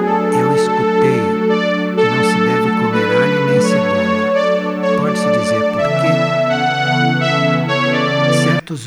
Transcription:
Already playing: F#3 D4
0.06 A3 A4
1.49 D5
1.97 A4
2.92 B4
3.63 C#5
4.35 D5
4.82 C#5
5.06 D5
5.78 C#3 E3 B3 E5
6.49 F#5
7.21 E5
7.68 C#5
7.92 D5

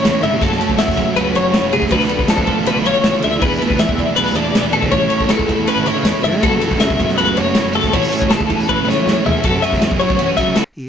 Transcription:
Already playing: A3 C#4 E4 G#4 C#5
0.01 E2 A2 E3 A3 C#4 E4, snare, ride
0.21 G1 G#2 C#4 E4 E5, ride
0.25 A3
0.39 F#1 F#2 F#3 A3 C#4 A4, kick, ride
0.43 F#4
0.52 snare
0.58 A3 C#4 F#4, ride
0.69 F#1, kick
0.76 F#3 A3 C#4 F#4 E5, snare, ride
0.88 F#1, kick
0.96 F#3 B3, kick, ride
1.14 C#2 F#3 A3 C#4 F#4 B4, ride
1.33 F#1 A3 B3 C#4 F#4 C#5, ride
1.52 C#3 F#3 A3 C#4 E4 F#4, snare, ride
1.63 F#1
1.70 A3 C#4 F#4 G#4, ride
1.82 F#2, kick
1.89 D2 D3 F3 A3 D4 B4, kick, ride
1.93 A4
2.00 snare
2.08 D2 A3 B3 D4 A4, ride
2.19 kick
2.27 F2 F3 A3 D4 A4, snare, ride
2.38 kick
2.47 A3 F4, kick, ride
2.57 A1
2.64 D3 F3 A3 B3 D4 A4 B4, ride
2.76 B1
2.83 A3 D4 F4 A4 C#5, ride
3.02 A1 C#3 F3 A3 D4 A4, snare, ride
3.21 D2 D3 A3 D4 A4 E5, ride
3.39 E2 E3 B3 D4 B4, kick, ride
3.43 G#4
3.57 B3 D4 G#4
3.62 A3, ride
3.70 E2, kick
3.76 E3 B3 D4 G#4 E5, snare, ride
3.89 E2, kick
3.98 E3 D4, kick, ride
4.14 B1 E3 A3 B3 D4 G#4 B4, ride
4.34 E2 B3 D4 G#4 D5, ride
4.53 B2 E3 B3 D4 E4 G#4, snare, ride
4.63 E2 F#4
4.71 A3 B3 D4 G#4 A4, ride
4.82 E3, kick
4.91 A1 A2 A3 C#4 E4 A4 C#5, kick, ride
5.09 A1 C#4 E4 A4, ride
5.20 kick
5.29 C#2 A3 C#4 E4 A4, snare, ride
5.39 kick
5.49 A3 E4, kick, ride
5.57 E2
5.66 A3 C#4 E4 A4 B4, ride
5.76 G#1
5.86 C#4 E4 A4 C#5, ride
6.03 E2 A2 A3 C#4 E4, snare, ride
6.08 A4
6.22 G1 G#2 C#4 E4 A4 E5, ride
6.40 F#1 F#2 F#3 C#4 F#4 A4, kick, ride
6.44 F#3 A3 B3 E4
6.60 C#4 F#4 A4, ride
6.65 A3
6.71 F#1, kick
6.78 F#3 C#4 F#4 A4 E5, snare, ride
6.90 F#1, kick
7.00 F#3 B3, kick, ride
7.09 snare
7.14 F#3 C#4 F#4 A4 B4, ride
7.19 C#2 A3
7.34 F#1 C#4 F#4 A4 C#5, ride
7.39 B3
7.54 C#3 F#3 C#4 F#4 A4, snare, ride
7.58 E4
7.65 F#1
7.72 A3 C#4 F#4 A4, ride
7.83 G#1, kick, snare
7.91 A1 A2 E3 A3 C#4 E4 A4 C#5, kick, ride
7.95 F#4
8.10 A1 A3 C#4 E4 A4, ride
8.22 kick
8.30 C#2 A3 C#4 E4 A4, snare, ride
8.41 kick
8.50 E3 C#4, kick, ride
8.59 E2
8.67 A3 C#4 E4 A4 B4, kick
8.79 F#1
8.85 C#4 E4 A4 C#5
8.89 C#4, snare
9.06 E2 A2 A3 C#4 E4, snare
9.10 A4
9.25 E2 G#2 C#4 E4 A4 E5, floor tom
9.44 F#2 F#3 A3 C#4 F#4 A4, kick, ride
9.62 A3 C#4 F#4 E5, ride
9.72 E2, kick, snare
9.80 F#3 A3 C#4 F#4, snare, ride
9.91 kick
10.00 F#3 C#4 E4 F#4 C#5, ride
10.04 A3
10.09 F#4, kick
10.18 E3 F#3 A3 B3 C#4, ride
10.23 C#4 F#4
10.36 F#2 C#3 C#4 F#4 E5, kick, ride
10.41 F#3 A3
10.55 F#3 A3 C#4 E4 F#4 A4, snare, ride

